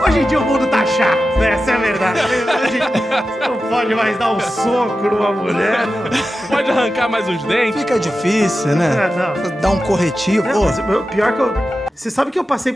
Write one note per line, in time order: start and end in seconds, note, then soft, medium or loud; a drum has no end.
0.04 0.69 A2 medium
0.04 0.23 E4 medium
0.04 1.66 C5 loud
0.04 0.23 C5 medium
0.04 0.23 E5 medium
0.04 bombo rim medium
0.04 bombo low medium
0.09 0.21 A5 medium
0.23 0.39 E4 soft
0.23 0.39 C5 soft
0.23 0.39 A5 medium
0.23 bombo rim soft
0.40 0.70 A3 soft
0.40 0.70 C4 soft
0.40 0.55 E4 medium
0.40 0.71 E4 medium
0.40 0.55 A4 medium
0.40 0.55 C5 medium
0.40 0.55 E5 medium
0.40 0.55 A5 medium
0.55 0.71 E4 soft
0.55 0.72 C5 medium
0.55 0.72 A5 medium
0.55 bombo rim medium
0.71 1.22 A3 soft
0.71 1.22 C4 soft
0.71 1.23 E4 soft
0.71 0.88 E4 medium
0.71 0.87 A4 medium
0.71 0.87 C5 medium
0.71 0.88 E5 medium
0.71 0.86 A5 medium
0.71 bombo rim soft
0.87 1.03 E4 soft
0.87 1.03 C5 medium
0.87 1.03 A5 medium
1.03 1.66 E2 medium
1.03 1.20 E4 medium
1.03 1.19 A4 medium
1.03 1.19 C5 medium
1.03 1.19 E5 medium
1.03 1.18 A5 medium
1.03 bombo rim medium
1.19 1.35 E4 soft
1.19 1.35 C5 medium
1.19 1.35 A5 medium
1.19 bombo rim soft
1.35 1.68 A3 medium
1.35 1.69 C4 soft
1.35 1.51 E4 medium
1.35 1.69 E4 soft
1.35 1.50 C5 medium
1.35 1.51 E5 medium
1.35 1.50 A5 medium
1.35 bombo low medium
1.51 1.67 E4 soft
1.51 1.67 C5 soft
1.51 1.67 A5 medium
1.51 bombo rim medium
1.66 1.94 A3 soft
1.66 1.95 C4 soft
1.66 1.84 E4 medium
1.66 1.86 A4 medium
1.66 1.83 A4 medium
1.66 1.83 C5 medium
1.66 1.83 E5 medium
1.66 1.82 A5 medium
1.66 bombo rim soft
1.70 1.95 E4 soft
1.83 1.98 E4 soft
1.83 1.99 G4 medium
1.83 1.98 C5 medium
1.83 1.98 A5 medium
1.98 3.89 A2 medium
1.98 2.15 E4 medium
1.98 2.15 A4 medium
1.98 2.67 A4 medium
1.98 2.15 C5 medium
1.98 2.15 E5 medium
1.98 2.15 A5 medium
2.16 2.31 E4 soft
2.16 2.31 C5 soft
2.16 2.31 A5 medium
2.31 2.47 E4 medium
2.31 2.47 A4 medium
2.31 2.47 C5 medium
2.31 2.48 E5 medium
2.31 2.46 A5 medium
2.48 2.63 E4 soft
2.48 2.63 C5 soft
2.48 2.64 A5 soft
2.64 2.95 A3 soft
2.64 2.96 C4 soft
2.64 2.80 E4 soft
2.64 2.96 E4 soft
2.64 2.80 C5 medium
2.64 3.29 C5 loud
2.64 2.80 E5 medium
2.64 2.79 A5 medium
2.80 2.95 E4 soft
2.80 2.95 C5 soft
2.80 2.96 A5 soft
2.96 3.58 A3 soft
2.96 3.59 C4 soft
2.96 3.12 E4 medium
2.96 3.59 E4 soft
2.96 3.12 A4 medium
2.96 3.11 C5 medium
2.96 3.12 E5 medium
2.96 3.11 A5 medium
3.12 3.27 E4 soft
3.12 3.26 C5 soft
3.12 3.26 A5 medium
3.27 3.43 E4 medium
3.27 3.43 A4 medium
3.27 3.43 C5 medium
3.27 3.59 C5 medium
3.27 3.43 E5 medium
3.27 3.42 A5 medium
3.43 3.58 E4 soft
3.43 3.58 C5 soft
3.43 3.59 A5 soft
3.59 3.92 A3 soft
3.59 3.92 C4 soft
3.59 3.75 E4 medium
3.59 3.92 E4 medium
3.59 3.75 A4 medium
3.59 3.90 A4 medium
3.59 3.75 C5 medium
3.59 3.76 E5 medium
3.59 3.74 A5 medium
3.75 3.91 E4 soft
3.75 3.91 C5 soft
3.75 3.91 A5 soft
3.91 5.80 C3 medium
3.91 4.07 E4 medium
3.91 4.23 G4 medium
3.91 4.07 C5 medium
3.91 4.08 E5 medium
3.91 4.06 G5 medium
4.07 4.23 E4 soft
4.07 4.24 C5 soft
4.07 4.23 G5 soft
4.23 4.40 E4 medium
4.23 4.53 G4 medium
4.23 4.40 G4 medium
4.23 4.40 C5 medium
4.23 4.40 E5 medium
4.23 4.39 G5 medium
4.40 4.56 E4 soft
4.40 4.56 C5 soft
4.40 4.56 G5 soft
4.56 4.87 G3 soft
4.56 4.87 C4 soft
4.56 4.73 E4 medium
4.56 4.87 E4 soft
4.56 4.73 G4 medium
4.56 4.73 A4 medium
4.56 4.72 C5 medium
4.56 4.73 E5 medium
4.56 4.72 G5 medium
4.71 4.87 E4 soft
4.71 4.88 G4 medium
4.71 4.87 C5 soft
4.71 4.88 G5 soft
4.88 5.50 G3 soft
4.88 5.50 C4 soft
4.88 5.04 E4 medium
4.88 5.50 E4 medium
4.88 5.04 G4 medium
4.88 5.49 G4 medium
4.88 5.04 C5 medium
4.88 5.04 E5 medium
4.88 5.03 G5 medium
5.04 5.20 E4 soft
5.04 5.20 C5 soft
5.04 5.20 G5 medium
5.21 5.36 E4 medium
5.21 5.36 C5 medium
5.21 5.36 E5 medium
5.21 5.35 G5 medium
5.36 5.52 E4 soft
5.36 5.53 C5 soft
5.36 5.52 G5 medium
5.53 5.84 G3 soft
5.53 5.84 C4 soft
5.53 5.68 E4 medium
5.53 5.84 E4 soft
5.53 5.68 G4 medium
5.53 5.72 A4 medium
5.53 5.67 C5 medium
5.53 5.69 E5 medium
5.53 5.67 G5 medium
5.68 5.83 E4 soft
5.68 5.88 G4 medium
5.68 5.83 C5 soft
5.68 5.84 G5 soft
5.84 7.72 A2 medium
5.84 6.00 E4 medium
5.84 6.00 A4 medium
5.84 6.23 A4 medium
5.84 6.00 C5 medium
5.84 6.00 E5 medium
5.84 6.00 A5 medium
6.01 6.17 E4 soft
6.01 6.17 A4 soft
6.01 6.17 A5 soft
6.18 6.33 E4 medium
6.18 6.32 A4 medium
6.18 6.33 C5 medium
6.18 6.33 E5 medium
6.18 6.31 A5 medium
6.33 6.49 E4 soft
6.33 6.49 A4 soft
6.33 6.48 A5 medium
6.48 6.77 A3 soft
6.48 6.78 C4 soft
6.48 6.78 E4 soft
6.48 6.65 E4 medium
6.48 6.64 A4 medium
6.48 7.09 C5 medium
6.48 6.65 E5 medium
6.48 6.64 A5 medium
6.65 6.79 E4 soft
6.65 6.80 A4 soft
6.65 6.80 A5 soft
6.79 7.41 A3 soft
6.79 7.41 C4 soft
6.79 7.41 E4 medium
6.79 6.96 E4 medium
6.79 6.95 A4 medium
6.79 6.96 C5 medium
6.79 6.96 E5 medium
6.79 6.94 A5 medium
6.96 7.10 E4 soft
6.96 7.11 A4 soft
6.96 7.11 A5 medium
7.12 7.28 E4 medium
7.12 7.27 A4 medium
7.12 7.28 C5 medium
7.12 7.28 E5 medium
7.12 7.26 A5 medium
7.16 7.29 C5 medium
7.28 7.43 E4 soft
7.28 7.44 A4 soft
7.28 7.44 A5 medium
7.44 7.75 A3 soft
7.44 7.75 C4 soft
7.44 7.75 E4 soft
7.44 7.60 E4 medium
7.44 7.59 A4 medium
7.44 7.75 A4 loud
7.44 7.60 C5 medium
7.44 7.60 E5 medium
7.44 7.58 A5 medium
7.60 7.75 E4 soft
7.60 7.74 A4 soft
7.60 7.76 A5 soft
7.75 9.62 D3 medium
7.75 7.91 A4 medium
7.75 7.92 D5 medium
7.75 7.91 F5 medium
7.81 8.08 A4 medium
7.92 8.07 D5 soft
7.92 8.08 F5 soft
8.08 8.23 A4 medium
8.08 8.44 A4 medium
8.08 8.24 D5 medium
8.08 8.22 F5 medium
8.24 8.39 D5 soft
8.24 8.39 F5 soft
8.39 8.70 A3 soft
8.39 8.70 D4 soft
8.39 8.70 F4 soft
8.39 8.60 G4 medium
8.39 8.56 A4 medium
8.39 8.55 D5 medium
8.39 8.54 F5 medium
8.55 8.77 A4 medium
8.55 8.71 D5 soft
8.55 8.71 F5 soft
8.71 9.33 A3 soft
8.71 9.33 D4 soft
8.71 9.33 F4 soft
8.71 8.87 A4 medium
8.71 8.87 D5 medium
8.71 8.85 F5 medium
8.76 9.40 C5 medium
8.87 9.02 D5 soft
8.87 9.03 F5 soft
9.02 9.19 A4 medium
9.02 9.19 D5 medium
9.02 9.17 F5 medium
9.18 9.34 D5 soft
9.18 9.34 F5 soft
9.34 9.66 A3 soft
9.34 9.65 D4 soft
9.34 9.66 F4 soft
9.34 9.50 A4 medium
9.34 9.50 D5 medium
9.34 9.52 D5 medium
9.34 9.49 F5 medium
9.50 9.67 D5 soft
9.50 9.66 F5 soft
9.55 9.71 D5 medium
9.65 11.53 A2 medium
9.65 9.82 E4 medium
9.65 9.82 A4 medium
9.65 9.82 C5 medium
9.65 9.82 E5 medium
9.65 9.81 A5 medium
9.65 bombo low medium
9.70 10.32 C5 medium
9.81 9.98 E4 soft
9.81 9.98 A4 soft
9.81 9.98 A5 soft
9.81 bombo rim medium
9.98 10.14 E4 medium
9.98 10.13 A4 medium
9.98 10.14 C5 medium
9.98 10.14 E5 medium
9.98 10.13 A5 medium
10.14 10.29 E4 soft
10.14 10.29 A4 soft
10.14 10.30 A5 soft
10.29 10.60 A3 soft
10.29 10.61 C4 soft
10.29 10.61 E4 soft
10.29 10.45 E4 medium
10.29 10.44 A4 medium
10.29 10.46 E5 medium
10.29 10.47 E5 medium
10.29 10.44 A5 medium
10.45 10.61 E4 soft
10.45 10.61 A4 soft
10.45 10.61 A5 soft
10.45 bombo rim medium
10.61 11.23 A3 soft
10.61 11.23 C4 soft
10.61 10.77 E4 medium
10.61 11.23 E4 soft
10.61 10.77 A4 medium
10.61 10.77 C5 medium
10.61 10.77 E5 medium
10.61 10.76 A5 medium
10.61 bombo low medium
10.66 10.99 E5 medium
10.77 10.92 E4 soft
10.77 10.93 A4 soft
10.77 10.93 A5 medium
10.93 11.08 E4 medium
10.93 11.08 A4 medium
10.93 11.09 C5 medium
10.93 11.09 E5 medium
10.93 11.07 A5 medium
11.08 11.23 E4 soft
11.08 11.23 A4 soft
11.08 11.23 A5 soft
11.08 bombo rim medium
11.23 11.56 A3 soft
11.23 11.56 C4 soft
11.23 11.39 E4 medium
11.23 11.57 E4 soft
11.23 11.39 A4 medium
11.23 11.60 A4 medium
11.23 11.40 C5 medium
11.23 11.40 E5 medium
11.23 11.38 A5 medium
11.39 11.54 E4 soft
11.39 11.55 A4 soft
11.39 11.55 A5 soft
11.55 11.88 C3 medium
11.55 11.71 E4 medium
11.55 11.71 C5 medium
11.55 11.71 E5 medium
11.55 11.70 G5 medium
11.55 bombo low medium
11.59 11.88 C5 loud
11.71 11.85 E4 soft
11.71 11.86 C5 soft
11.71 11.86 G5 soft
11.71 bombo rim medium